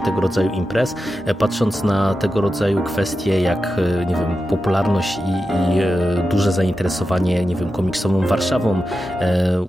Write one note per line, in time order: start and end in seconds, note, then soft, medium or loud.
0.02 0.31 A#2 medium
0.02 2.40 A#4 medium
0.02 2.39 G5 medium
0.02 1.94 A#5 medium
0.37 0.56 G3 soft
0.37 0.56 A#3 soft
0.37 0.57 D#4 soft
0.71 1.00 D#3 medium
1.05 1.24 G3 soft
1.05 1.25 A#3 soft
1.05 1.25 D#4 soft
1.41 1.69 A#2 medium
1.73 1.99 D2 medium
1.73 1.99 D3 medium
2.08 2.34 C2 medium
2.08 2.34 C3 medium
2.42 2.68 D2 medium
2.42 2.68 D3 medium
2.77 3.06 D#2 medium
2.77 3.06 D#3 medium
2.77 2.94 D#4 medium
2.77 2.94 G4 medium
2.77 2.94 A#4 medium
2.94 3.21 D5 medium
3.12 3.30 G3 soft
3.12 3.31 A#3 soft
3.12 3.31 D#4 soft
3.30 3.46 D#5 medium
3.45 3.75 A#1 medium
3.45 3.74 A#2 medium
3.45 3.62 A#4 medium
3.45 3.61 D#5 medium
3.45 3.62 G5 medium
3.62 3.90 D#5 medium
3.80 3.99 G3 soft
3.80 3.99 A#3 soft
3.80 3.99 D#4 soft
3.98 4.14 F5 medium
4.13 4.43 D#2 medium
4.13 4.43 D#3 medium
4.13 4.30 G4 medium
4.13 4.30 A#4 medium
4.13 4.31 D#5 medium
4.31 4.63 F5 medium
4.48 4.67 G3 soft
4.48 4.67 A#3 soft
4.48 4.68 D#4 soft
4.67 4.82 G5 medium
4.82 5.11 A#1 medium
4.82 5.11 A#2 medium
4.82 4.99 D#5 medium
4.82 4.98 G5 medium
4.82 4.99 A#5 medium
5.00 5.16 G5 medium
5.15 5.35 G3 soft
5.15 5.35 A#3 soft
5.15 5.35 D#4 soft
5.15 5.33 F5 medium
5.34 5.50 G5 medium
5.49 5.78 F1 medium
5.49 5.78 F2 medium
5.49 5.66 G#4 medium
5.49 5.65 D5 medium
5.49 5.67 F5 medium
5.66 5.94 D5 medium
5.83 6.02 F3 soft
5.83 6.02 G#3 soft
5.83 6.03 D4 soft
6.00 6.18 D#5 medium
6.16 6.46 F1 medium
6.16 6.46 F2 medium
6.16 8.18 G#4 medium
6.16 8.18 D5 medium
6.16 8.18 F5 medium
6.51 6.70 F3 soft
6.51 6.71 G#3 soft
6.51 6.71 D4 soft
6.86 7.15 D#2 medium
6.86 7.15 D#3 medium
7.20 7.39 G3 soft
7.20 7.39 A#3 soft
7.20 7.40 D#4 soft
7.54 7.83 A#1 medium
7.54 7.83 A#2 medium
7.89 8.07 G3 soft
7.89 8.07 A#3 soft
7.89 8.07 D#4 soft
8.22 8.52 F1 medium
8.22 8.51 F2 medium
8.22 8.39 F4 medium
8.22 8.39 G#4 medium
8.22 8.39 C5 medium
8.41 8.67 D#5 medium
8.57 8.76 F3 soft
8.57 8.76 G#3 soft
8.57 8.76 C4 soft
8.75 8.91 F5 medium
8.91 9.20 C2 medium
8.91 9.20 C3 medium
8.91 9.07 C5 medium
8.91 9.07 F5 medium
8.91 9.08 G#5 medium
9.09 9.33 F5 medium
9.26 9.33 F3 soft
9.26 9.33 G#3 soft
9.26 9.33 C4 soft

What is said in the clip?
tego rodzaju imprez, e, patrząc na tego rodzaju kwestie jak, y, nie wiem, popularność i, i duże zainteresowanie, nie wiem, komiksową Warszawą, e,